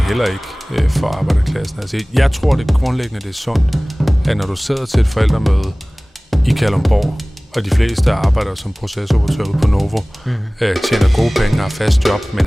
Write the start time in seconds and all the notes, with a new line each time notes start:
0.09 closed hi-hat
0.26 closed hi-hat
0.43 closed hi-hat
0.61 closed hi-hat
0.78 kick, closed hi-hat, high conga
0.95 closed hi-hat, high conga
1.13 closed hi-hat
1.22 high conga
1.30 kick, closed hi-hat
1.47 closed hi-hat, high conga
1.65 closed hi-hat
1.82 closed hi-hat
1.99 closed hi-hat
2.17 kick, closed hi-hat
2.34 closed hi-hat
2.43 kick
2.51 closed hi-hat, high conga
2.69 kick, closed hi-hat
2.86 closed hi-hat
3.03 closed hi-hat
3.21 closed hi-hat
3.38 closed hi-hat
3.55 kick, closed hi-hat, high conga
3.73 closed hi-hat, high conga
3.90 closed hi-hat
4.00 high conga
4.08 kick, closed hi-hat
4.25 closed hi-hat, high conga
4.42 closed hi-hat
4.60 closed hi-hat
4.77 closed hi-hat
4.94 kick, closed hi-hat
5.12 closed hi-hat
5.21 kick
5.29 closed hi-hat, high conga
5.46 kick, closed hi-hat
5.64 closed hi-hat
5.81 closed hi-hat
5.98 closed hi-hat
6.16 closed hi-hat
6.33 kick, closed hi-hat, high conga
6.50 closed hi-hat, high conga
6.68 closed hi-hat
6.76 high conga
6.85 kick, closed hi-hat
7.02 closed hi-hat, high conga
7.20 closed hi-hat
7.37 closed hi-hat
7.54 closed hi-hat
7.72 kick, closed hi-hat
7.89 closed hi-hat
7.98 kick
8.06 closed hi-hat, high conga
8.24 kick, closed hi-hat
8.41 closed hi-hat
8.58 closed hi-hat
8.76 closed hi-hat
8.93 closed hi-hat
9.10 kick, closed hi-hat, high conga
9.28 closed hi-hat, high conga
9.45 closed hi-hat
9.54 high conga
9.62 kick, closed hi-hat
9.79 closed hi-hat, high conga
9.97 closed hi-hat
10.15 closed hi-hat
10.76 snare
10.84 snare
10.93 snare
11.01 kick, closed hi-hat, crash
11.19 closed hi-hat, high conga
11.36 snare, closed hi-hat
11.53 closed hi-hat, high conga
11.71 closed hi-hat
11.88 kick, closed hi-hat
12.05 snare, closed hi-hat
12.23 open hi-hat
12.40 kick, closed hi-hat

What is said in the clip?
heller ikke øh, for arbejderklassen. Altså, jeg tror, det grundlæggende det er sundt, at når du sidder til et forældremøde i Kalumborg, og de fleste arbejder som procesoperatør ude på Novo, mm. øh, tjener gode penge og har fast job, men,